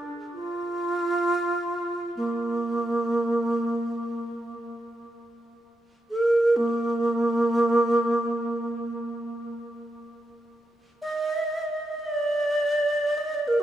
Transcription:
0.34 2.11 F4 medium
2.17 4.54 A#3 medium
6.10 6.58 A#4 medium
6.57 9.51 A#3 medium
11.02 11.99 D#5 medium
11.99 12.10 D#5 medium
12.10 13.19 D5 medium
13.18 13.36 D#5 medium
13.34 13.49 D5 medium
13.48 13.62 A#4 medium

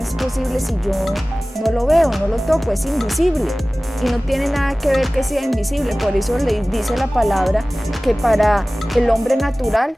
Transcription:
0.00 4.55 B2 medium
0.00 9.76 C3 medium
0.00 9.76 A3 medium
0.00 0.29 C6 loud
0.00 downlifter medium
0.10 0.57 A1 loud
0.10 closed hi-hat medium
0.20 kick loud
0.20 clap loud
0.20 closed hi-hat medium
0.45 open hi-hat loud
0.59 0.67 A1 loud
0.59 closed hi-hat medium
0.69 1.05 A1 loud
0.69 kick loud
0.69 closed hi-hat medium
0.83 closed hi-hat soft
0.93 open hi-hat loud
1.07 1.16 A1 loud
1.07 closed hi-hat medium
1.07 high woodblock medium
1.17 1.40 A1 loud
1.17 kick loud
1.17 clap loud
1.17 closed hi-hat medium
1.31 1.41 G5 medium
1.41 open hi-hat loud
1.55 1.62 E5 medium
1.55 closed hi-hat soft
1.66 1.75 E5 medium
1.66 kick loud
1.66 closed hi-hat medium
1.80 closed hi-hat soft
1.90 2.02 A1 loud
1.90 2.03 G5 medium
1.90 open hi-hat loud
2.04 2.50 A1 loud
2.04 closed hi-hat medium
2.14 kick loud
2.14 clap loud
2.14 closed hi-hat medium
2.14 high woodblock medium
2.38 2.47 E5 medium
2.38 open hi-hat loud
2.52 2.74 A1 loud
2.52 2.59 E5 medium
2.52 closed hi-hat medium
2.62 kick loud
2.62 closed hi-hat medium
2.76 3.09 A1 medium
2.76 closed hi-hat soft
2.87 open hi-hat loud
3.01 closed hi-hat soft
3.01 high woodblock medium
3.11 kick loud
3.11 clap loud
3.11 closed hi-hat medium
3.35 3.58 A1 loud
3.35 open hi-hat medium
3.49 3.55 C5 medium
3.49 closed hi-hat medium
3.59 3.71 A1 medium
3.59 kick loud
3.59 closed hi-hat medium
3.73 4.06 A1 loud
3.73 4.08 C5 medium
3.73 closed hi-hat soft
3.83 open hi-hat loud
3.98 closed hi-hat medium
4.08 4.19 A1 loud
4.08 kick loud
4.08 clap loud
4.08 closed hi-hat medium
4.22 4.30 A1 loud
4.32 4.54 A1 medium
4.32 open hi-hat loud
4.46 closed hi-hat medium
4.56 4.92 A1 medium
4.56 9.76 D4 medium
4.56 kick loud
4.56 closed hi-hat medium
4.70 closed hi-hat soft
4.80 open hi-hat loud
4.94 5.03 A1 loud
4.94 closed hi-hat soft
4.94 high woodblock medium
5.04 5.27 A1 loud
5.04 kick loud
5.04 clap loud
5.04 closed hi-hat medium
5.18 5.28 G5 medium
5.29 open hi-hat medium
5.43 5.49 E5 medium
5.43 closed hi-hat soft
5.53 5.62 E5 medium
5.53 kick loud
5.53 closed hi-hat medium
5.67 closed hi-hat soft
5.77 5.89 A1 loud
5.77 open hi-hat loud
5.91 6.37 A1 loud
5.91 5.98 G5 medium
5.91 closed hi-hat medium
6.01 6.10 G5 medium
6.01 kick loud
6.01 clap loud
6.01 closed hi-hat medium
6.01 high woodblock medium
6.25 open hi-hat medium
6.39 6.61 A1 loud
6.39 closed hi-hat medium
6.50 kick loud
6.50 closed hi-hat medium
6.64 6.96 A1 loud
6.64 closed hi-hat soft
6.74 open hi-hat loud
6.88 closed hi-hat medium
6.88 high woodblock medium
6.98 kick loud
6.98 clap loud
6.98 closed hi-hat medium
7.12 7.18 A5 medium
7.22 7.45 A1 loud
7.22 7.31 A5 medium
7.22 open hi-hat medium
7.36 8.03 C6 medium
7.36 closed hi-hat medium
7.46 7.69 A1 medium
7.46 kick loud
7.46 closed hi-hat medium
7.60 closed hi-hat soft
7.70 7.82 A1 loud
7.70 open hi-hat loud
7.85 8.31 A1 loud
7.85 closed hi-hat medium
7.95 kick loud
7.95 clap loud
7.95 closed hi-hat medium
8.19 open hi-hat medium
8.33 8.41 A1 loud
8.33 closed hi-hat medium
8.43 8.79 A1 loud
8.43 kick loud
8.43 closed hi-hat medium
8.57 closed hi-hat soft
8.67 open hi-hat loud
8.81 8.90 A1 loud
8.81 closed hi-hat medium
8.81 high woodblock medium
8.91 9.14 A1 loud
8.91 kick loud
8.91 clap loud
8.91 closed hi-hat medium
9.06 9.15 G5 medium
9.16 open hi-hat medium
9.30 9.36 E5 medium
9.30 closed hi-hat medium
9.40 9.49 E5 medium
9.40 kick loud
9.40 closed hi-hat medium
9.54 closed hi-hat soft
9.64 9.76 A1 loud
9.64 9.76 G5 medium
9.64 open hi-hat medium

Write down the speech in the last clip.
es posible si yo no lo veo, no lo toco, es invisible? Y no tiene nada que ver que sea invisible. Por eso le dice la palabra que para el hombre natural